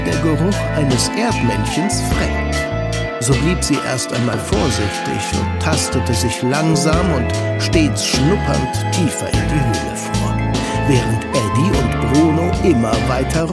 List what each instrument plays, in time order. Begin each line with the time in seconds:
Already playing: clean electric guitar A3 C4 E4, tonewheel organ C4 A5 B5, flute D5
0.10 picked electric bass A1, clean electric guitar C4 E4 B4, closed hi-hat
0.51 clean electric guitar A3 C4 E4 B4, flute E5, closed hi-hat
0.90 clean electric guitar C4 E4 B4, flute A5, snare, closed hi-hat
1.30 picked electric bass A1, clean electric guitar A3 C4 E4 B4, closed hi-hat
1.52 picked electric bass A1
1.72 clean electric guitar C4 E4 B4, flute F5, closed hi-hat
1.92 picked electric bass A1
2.11 picked electric bass D2, clean electric guitar D3 A3 D4 F4 A4 E5, tonewheel organ E5 D6, flute E5, kick, closed hi-hat
2.52 clean electric guitar D4 F4 A4 E5, closed hi-hat
2.72 picked electric bass A1
2.92 clean electric guitar D4 F4 A4 E5, closed hi-hat
3.31 picked electric bass C2, clean electric guitar D4 F4 A4 E5, snare, closed hi-hat
3.73 clean electric guitar D4 F4 A4 E5, closed hi-hat
4.13 clean electric guitar D4 F4 A4 E5, snare
4.33 floor tom
4.51 picked electric bass F2, clean electric guitar F3 A3 C4 F4, tonewheel organ A4 C5 F5, kick, crash, high conga
4.57 flute G#5
4.93 closed hi-hat, low conga
5.32 picked electric bass F2, closed hi-hat, low conga
5.37 flute A5
5.73 clean electric guitar F3 A3 C4 F4, flute A5, snare, closed hi-hat, high conga, low conga
5.93 picked electric bass F2
6.12 closed hi-hat, low conga
6.52 flute F5, closed hi-hat, low conga
6.74 picked electric bass F3
6.91 picked electric bass E2, clean electric guitar E3 G#3 B3, tonewheel organ G#4 B4 E5, flute E5, kick, closed hi-hat, high conga
6.96 clean electric guitar E4
7.33 picked electric bass G#2, closed hi-hat, low conga
7.72 flute E5, kick, closed hi-hat, low conga
7.80 flute F5
7.91 flute E5
8.13 picked electric bass D2, clean electric guitar E3 G#3 B3 E4, flute G#5, snare, closed hi-hat, high conga, low conga
8.53 closed hi-hat, low conga
8.74 picked electric bass G#2
8.93 closed hi-hat, low conga
9.33 picked electric bass A1, clean electric guitar A2 E3 A3 C4 E4, tonewheel organ A4 C5, flute G#5, kick, closed hi-hat, high conga
9.73 closed hi-hat, low conga
10.14 picked electric bass A1, flute A5, closed hi-hat, low conga
10.53 clean electric guitar A2 E3 A3 C4 E4, flute A5, snare, closed hi-hat, high conga, low conga
10.74 picked electric bass A1
10.94 closed hi-hat, low conga
11.32 flute C6, closed hi-hat, low conga
11.53 picked electric bass A2
11.72 picked electric bass D2, clean electric guitar D3 A3 D4 F4, tonewheel organ D5 F5, flute F5, kick, closed hi-hat, high conga
12.13 picked electric bass F2, closed hi-hat
12.53 kick, closed hi-hat, low conga
12.92 picked electric bass C2, clean electric guitar D3 A3 D4 F4, snare, closed hi-hat, high conga, low conga
13.14 low conga
13.33 closed hi-hat, high conga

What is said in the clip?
der Geruch eines Erdmännchens fremd. So blieb sie erst einmal vorsichtig und tastete sich langsam und stets schnuppernd tiefer in die Höhle vor, während Eddie und Bruno immer weiter